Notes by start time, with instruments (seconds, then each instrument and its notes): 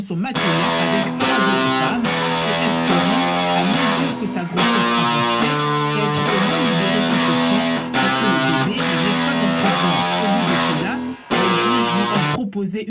0.35 picked electric bass E1, distorted electric guitar E2, kick, crash
1.02 picked electric bass E1, distorted electric guitar E2
1.20 picked electric bass C2, distorted electric guitar C3, snare, crash
1.87 picked electric bass E1, distorted electric guitar E2
2.05 picked electric bass E1, distorted electric guitar E2, kick, crash
2.88 picked electric bass F1, distorted electric guitar F2, snare, crash
3.73 picked electric bass E1, distorted electric guitar E2, kick, crash
3.98 picked electric bass E1, distorted electric guitar E2
4.58 picked electric bass A#1, distorted electric guitar A#2, snare, crash
5.41 picked electric bass D2, distorted electric guitar D3, kick, crash
6.26 picked electric bass E1, distorted electric guitar E2, snare, crash
7.09 picked electric bass E1, distorted electric guitar E2, kick, crash
7.77 picked electric bass E1, distorted electric guitar E2
7.94 picked electric bass C2, distorted electric guitar C3, snare, crash
8.62 picked electric bass E1, distorted electric guitar E2
8.78 picked electric bass E1, distorted electric guitar E2, kick, crash
9.47 snare
9.63 picked electric bass F1, distorted electric guitar F2, snare, crash
10.47 picked electric bass E1, distorted electric guitar E2, kick, crash
10.72 picked electric bass E1, distorted electric guitar E2
11.31 picked electric bass A#1, distorted electric guitar A#2, snare, crash
12.15 picked electric bass D2, distorted electric guitar D3, kick, crash